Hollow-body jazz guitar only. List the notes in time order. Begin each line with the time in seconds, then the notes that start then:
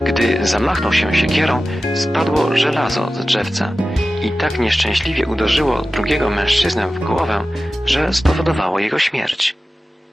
1.10 D#3 F#3 C#4 F4
2.18 F3 A#3 C#4
3.78 F3 B3 D#4 G#4
5.39 F3 A#3 D4
5.93 G#3 D#4 F4
7.01 E3 D4 G#4 C#5
8.25 D#3 F#3 C#4 F4